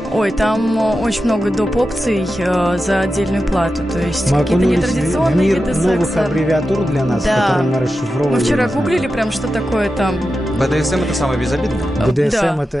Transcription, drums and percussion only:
0.05 closed hi-hat medium
0.30 closed hi-hat medium
0.42 closed hi-hat soft
0.55 closed hi-hat medium
0.55 high tom soft
0.67 closed hi-hat soft
0.80 closed hi-hat medium
0.92 closed hi-hat soft
1.04 closed hi-hat medium
1.17 closed hi-hat soft
1.29 closed hi-hat medium
1.42 closed hi-hat soft
1.42 high tom soft
1.54 closed hi-hat medium
1.79 closed hi-hat medium
1.91 closed hi-hat soft
2.04 closed hi-hat medium
2.16 closed hi-hat soft
2.29 closed hi-hat medium
2.29 high tom soft
2.41 closed hi-hat soft
2.54 closed hi-hat medium
2.66 closed hi-hat soft
2.78 closed hi-hat medium
2.90 closed hi-hat soft
3.03 closed hi-hat medium
3.15 closed hi-hat soft
3.15 high tom soft
3.28 closed hi-hat medium
3.40 closed hi-hat soft
3.52 closed hi-hat medium
3.77 closed hi-hat medium
3.89 closed hi-hat medium
4.02 closed hi-hat medium
4.02 high tom soft
4.27 closed hi-hat medium
4.39 closed hi-hat medium
4.51 closed hi-hat medium
4.64 closed hi-hat soft
4.76 closed hi-hat medium
4.89 closed hi-hat medium
4.89 high tom soft
5.01 closed hi-hat medium
5.14 closed hi-hat soft
5.26 closed hi-hat medium
5.38 closed hi-hat medium
5.51 closed hi-hat medium
5.76 closed hi-hat medium
5.76 high tom soft
5.88 closed hi-hat medium
6.01 closed hi-hat medium
6.13 closed hi-hat soft
6.26 closed hi-hat medium
6.38 closed hi-hat medium
6.50 closed hi-hat medium
6.63 closed hi-hat soft
6.63 high tom soft
6.75 closed hi-hat medium
6.87 closed hi-hat soft
6.99 closed hi-hat medium
7.12 closed hi-hat soft
7.25 closed hi-hat medium
7.37 closed hi-hat soft
7.49 closed hi-hat medium
7.49 high tom soft
7.74 closed hi-hat medium
7.87 closed hi-hat soft
7.99 closed hi-hat medium
8.24 closed hi-hat medium
8.36 closed hi-hat medium
8.48 closed hi-hat medium
8.48 high tom soft
8.61 closed hi-hat soft
8.73 closed hi-hat medium
8.85 closed hi-hat soft
8.98 closed hi-hat medium
9.10 closed hi-hat soft
9.23 closed hi-hat medium
9.35 closed hi-hat medium
9.35 high tom soft
9.47 closed hi-hat medium
9.72 closed hi-hat medium
9.85 closed hi-hat soft
9.97 closed hi-hat medium
10.09 closed hi-hat soft
10.22 closed hi-hat medium
10.22 high tom soft
10.34 closed hi-hat soft
10.47 closed hi-hat medium
10.59 closed hi-hat soft
10.72 closed hi-hat medium
10.84 closed hi-hat soft
10.96 closed hi-hat medium
11.09 closed hi-hat soft
11.09 high tom soft
11.21 closed hi-hat medium
11.33 closed hi-hat soft
11.46 closed hi-hat medium
11.71 closed hi-hat medium
11.83 closed hi-hat soft
11.95 closed hi-hat medium
11.95 high tom soft

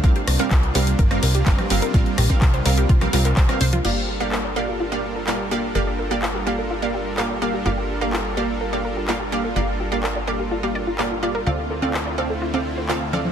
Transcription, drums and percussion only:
0.04 kick loud
0.04 closed hi-hat soft
0.16 closed hi-hat soft
0.27 cross-stick medium
0.27 open hi-hat loud
0.39 closed hi-hat medium
0.39 high conga medium
0.51 kick loud
0.51 clap loud
0.51 closed hi-hat medium
0.63 closed hi-hat soft
0.75 open hi-hat medium
0.87 closed hi-hat medium
0.99 kick loud
0.99 closed hi-hat medium
1.11 cross-stick medium
1.11 closed hi-hat soft
1.11 high conga medium
1.23 open hi-hat medium
1.35 closed hi-hat medium
1.46 kick loud
1.46 clap loud
1.46 closed hi-hat medium
1.58 cross-stick medium
1.58 closed hi-hat soft
1.58 low conga medium
1.70 open hi-hat medium
1.70 high conga medium
1.82 closed hi-hat medium
1.94 kick loud
1.94 closed hi-hat medium
2.06 closed hi-hat soft
2.18 cross-stick medium
2.18 open hi-hat loud
2.30 kick medium
2.30 closed hi-hat medium
2.30 high conga medium
2.42 kick loud
2.42 clap loud
2.42 closed hi-hat medium
2.54 closed hi-hat soft
2.66 open hi-hat medium
2.78 closed hi-hat medium
2.89 kick loud
2.89 closed hi-hat medium
3.01 cross-stick medium
3.01 closed hi-hat soft
3.01 high conga medium
3.01 low conga medium
3.13 open hi-hat loud
3.25 clap soft
3.25 closed hi-hat medium
3.37 kick loud
3.37 clap loud
3.37 closed hi-hat medium
3.49 cross-stick medium
3.49 closed hi-hat soft
3.61 open hi-hat medium
3.61 high conga loud
3.73 closed hi-hat medium
3.73 low conga medium
3.85 crash medium
4.32 clap loud
5.27 clap loud
6.22 clap loud
7.18 clap loud
8.13 clap loud
9.08 clap loud
10.03 clap loud
10.99 clap loud
11.82 high conga medium
11.94 clap loud
12.54 high conga medium
12.89 clap loud
13.13 high conga medium
13.13 low conga medium
13.25 low conga medium

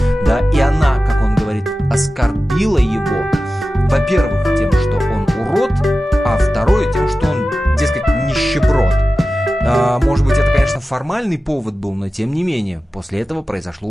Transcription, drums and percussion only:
0.26 kick medium
0.26 closed hi-hat medium
0.54 snare soft
0.54 closed hi-hat medium
0.82 kick loud
0.82 closed hi-hat medium
1.10 closed hi-hat medium
1.37 snare loud
1.37 closed hi-hat medium
1.66 closed hi-hat medium
1.93 closed hi-hat medium
2.22 kick medium
2.22 closed hi-hat medium
2.50 closed hi-hat medium
2.77 kick loud
2.77 closed hi-hat medium
3.06 snare soft
3.06 closed hi-hat medium
3.33 snare loud
3.33 closed hi-hat medium
3.61 closed hi-hat medium
3.89 closed hi-hat medium
4.17 kick medium
4.17 closed hi-hat medium
4.45 snare soft
4.45 closed hi-hat medium
4.72 kick loud
4.72 closed hi-hat medium
5.00 closed hi-hat medium
5.28 snare loud
5.28 closed hi-hat medium
5.56 snare soft
5.56 closed hi-hat medium
5.84 closed hi-hat medium
6.12 kick medium
6.12 closed hi-hat medium
6.40 kick medium
6.40 snare soft
6.40 closed hi-hat medium
6.68 kick loud
6.68 closed hi-hat medium
6.96 closed hi-hat medium
7.24 snare loud
7.24 closed hi-hat medium
7.52 snare soft
7.52 closed hi-hat soft
7.80 closed hi-hat medium
8.07 kick medium
8.07 closed hi-hat medium
8.35 snare soft
8.35 closed hi-hat medium
8.63 kick loud
8.63 closed hi-hat medium
8.91 closed hi-hat medium
9.19 snare loud
9.19 closed hi-hat medium
9.47 closed hi-hat medium
9.74 closed hi-hat medium
10.02 kick medium
10.02 closed hi-hat medium
10.29 closed hi-hat medium
10.57 kick loud
10.57 closed hi-hat medium

